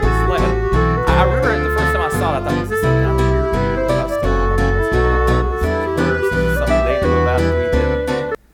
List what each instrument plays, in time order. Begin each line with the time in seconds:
Already playing: clarinet A4
0.02 upright bass A1, steel-string acoustic guitar E3 G3 C4 E4 A4, accordion F#4
0.27 clarinet G4
0.37 upright bass A1, steel-string acoustic guitar E3 G3 C4 E4 A4
0.62 clarinet G4
0.72 upright bass B1, steel-string acoustic guitar E3 G3 C4 E4 A4, clarinet A4
0.97 clarinet B4
1.07 upright bass C2, steel-string acoustic guitar E3 G3 C4 E4 A4, clarinet C5
1.31 clarinet C5
1.42 upright bass D2, steel-string acoustic guitar D3 F3 C4 D4 A4, accordion F4, clarinet A4
1.77 steel-string acoustic guitar D3 F3 C4 D4 A4, accordion A4
1.99 accordion G4
2.12 upright bass G1, steel-string acoustic guitar D3 F3 B3 D4 G4, accordion F4
2.47 steel-string acoustic guitar D3 F3 B3 D4 G4
2.71 clarinet A4
2.83 upright bass C2, steel-string acoustic guitar C3 G3 B3 E4 G4, accordion E4
3.06 clarinet G4
3.18 steel-string acoustic guitar C3 G3 B3 E4 G4
3.42 clarinet G4
3.52 upright bass G1, steel-string acoustic guitar C3 G3 B3 E4 G4, clarinet B4
3.77 clarinet C5
3.88 steel-string acoustic guitar C3 G3 B3 E4 G4, clarinet D5
4.11 clarinet D5
4.23 upright bass F#1, steel-string acoustic guitar C#3 E3 F#3 A3 C#4 E4 F#4 A4, accordion F#4, clarinet A4
4.57 steel-string acoustic guitar C#3 E3 F#3 A3 C#4 E4 F#4 A4, accordion F#4
4.78 accordion E4
4.92 upright bass B1, steel-string acoustic guitar B2 F#3 A3 D#4 F#4 B4, accordion F#4
5.28 steel-string acoustic guitar B2 F#3 A3 D#4 F#4 B4
5.43 clarinet G#4
5.51 clarinet A4
5.61 upright bass E2, steel-string acoustic guitar E3 G3 B3 D4 E4 G4 B4, accordion E4
5.87 clarinet G4
5.97 steel-string acoustic guitar E3 G3 B3 D4 E4 G4 B4, accordion B4
6.22 clarinet G4
6.31 upright bass B1, steel-string acoustic guitar E3 G3 B3 D4 E4 G4 B4
6.36 clarinet B4
6.56 clarinet D5
6.67 steel-string acoustic guitar E3 G3 B3 D4 E4 G4 B4, accordion G4, clarinet E5
6.90 clarinet D5
7.02 upright bass E2, steel-string acoustic guitar E3 G3 B3 D4 E4 G4 B4, accordion F#4, clarinet B4
7.37 steel-string acoustic guitar E3 G3 B3 D4 E4 G4 B4, accordion E4
7.72 upright bass D2, steel-string acoustic guitar D3 A3 C4 F#4 A4, accordion D4
8.06 steel-string acoustic guitar D3 A3 C4 F#4 A4, accordion D4
8.31 clarinet A4